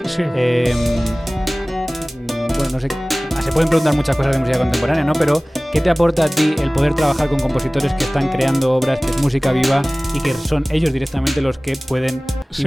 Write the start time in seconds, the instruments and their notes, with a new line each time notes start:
Already playing: string section A2 E3 C4 A4
0.04 steel-string acoustic guitar E3 E4
0.66 808-style bass E1, steel-string acoustic guitar D4 D5, closed hi-hat, crash, impact
0.86 808-style bass E1, closed hi-hat
0.96 steel-string acoustic guitar E3 E4
1.06 closed hi-hat
1.27 steel-string acoustic guitar F#3 F#4, closed hi-hat
1.37 808-style bass E1
1.47 steel-string acoustic guitar G3 G4, snare, closed hi-hat
1.68 steel-string acoustic guitar F#3 F#4
1.88 steel-string acoustic guitar E3 E4, closed hi-hat
1.95 closed hi-hat
2.02 closed hi-hat
2.08 closed hi-hat
2.29 steel-string acoustic guitar D4 D5, closed hi-hat
2.49 808-style bass E1, steel-string acoustic guitar E3 E4, closed hi-hat
2.54 closed hi-hat
2.60 closed hi-hat
2.65 closed hi-hat
2.70 closed hi-hat
2.90 steel-string acoustic guitar F#3 F#4, cross-stick, closed hi-hat
3.10 steel-string acoustic guitar G3 G4, snare, closed hi-hat
3.31 808-style bass G1, steel-string acoustic guitar E3 E4, closed hi-hat
3.36 closed hi-hat
3.41 closed hi-hat
3.46 closed hi-hat
3.51 808-style bass E1, closed hi-hat
3.56 closed hi-hat
3.62 closed hi-hat
3.67 closed hi-hat
3.72 cross-stick, open hi-hat
3.92 808-style bass A1, steel-string acoustic guitar D4 D5, closed hi-hat
4.12 808-style bass A1, closed hi-hat
4.23 steel-string acoustic guitar E3 E4
4.33 closed hi-hat
4.53 steel-string acoustic guitar F#3 F#4, closed hi-hat
4.64 808-style bass C2
4.74 steel-string acoustic guitar G3 G4, snare, closed hi-hat
4.94 steel-string acoustic guitar F#3 F#4
5.15 steel-string acoustic guitar E3 E4, closed hi-hat
5.21 closed hi-hat
5.28 closed hi-hat
5.35 closed hi-hat
5.55 steel-string acoustic guitar D4 D5, closed hi-hat
5.76 808-style bass A1, steel-string acoustic guitar E3 E4, closed hi-hat
5.96 closed hi-hat
6.17 steel-string acoustic guitar F#3 F#4, closed hi-hat
6.22 closed hi-hat
6.27 closed hi-hat
6.32 closed hi-hat
6.37 steel-string acoustic guitar G3 G4, snare
6.57 808-style bass A1, steel-string acoustic guitar E3 E4, closed hi-hat
6.78 808-style bass A1, closed hi-hat
6.98 cross-stick, open hi-hat
7.19 808-style bass E1, steel-string acoustic guitar D4 D5, closed hi-hat
7.39 808-style bass E1, closed hi-hat
7.49 steel-string acoustic guitar E3 E4
7.59 closed hi-hat
7.80 steel-string acoustic guitar F#3 F#4, closed hi-hat
7.90 808-style bass E1
8.00 steel-string acoustic guitar G3 G4, snare, closed hi-hat
8.21 steel-string acoustic guitar F#3 F#4
8.41 steel-string acoustic guitar E3 E4, closed hi-hat
8.48 closed hi-hat
8.55 closed hi-hat
8.62 closed hi-hat
8.82 steel-string acoustic guitar D4 D5, closed hi-hat
9.02 808-style bass E1, steel-string acoustic guitar E3 E4, closed hi-hat
9.07 closed hi-hat
9.13 closed hi-hat
9.18 closed hi-hat
9.23 closed hi-hat
9.43 steel-string acoustic guitar F#3 F#4, cross-stick, closed hi-hat
9.63 steel-string acoustic guitar G3 G4, snare, closed hi-hat
9.84 808-style bass G1, steel-string acoustic guitar E3 E4, closed hi-hat
9.89 closed hi-hat
9.94 closed hi-hat
9.99 closed hi-hat
10.04 808-style bass E1, closed hi-hat
10.09 closed hi-hat
10.15 closed hi-hat
10.20 closed hi-hat
10.25 cross-stick, open hi-hat
10.45 808-style bass A1, closed hi-hat, swell
10.66 808-style bass A1, closed hi-hat
10.86 closed hi-hat
11.07 closed hi-hat
11.17 808-style bass C2
11.27 snare, closed hi-hat
11.68 closed hi-hat
11.74 closed hi-hat
11.81 closed hi-hat
11.88 closed hi-hat
12.08 closed hi-hat
12.29 808-style bass A1, closed hi-hat